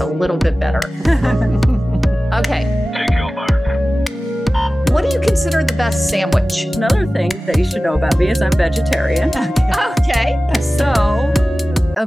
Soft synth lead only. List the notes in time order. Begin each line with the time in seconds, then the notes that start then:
Already playing: A#4
2.04 C#5
2.38 D5
2.45 D#5
2.85 F5
3.26 C#5
4.08 A#4
4.48 C5
4.89 C#5
7.72 C5
8.53 D#5
9.33 F5
9.57 F#5
9.74 F5
10.55 D5
10.96 C#5
11.71 B4
11.77 C5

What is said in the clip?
a little bit better. okay. What do you consider the best sandwich? Another thing that you should know about me is I'm vegetarian. Okay. Okay. so, a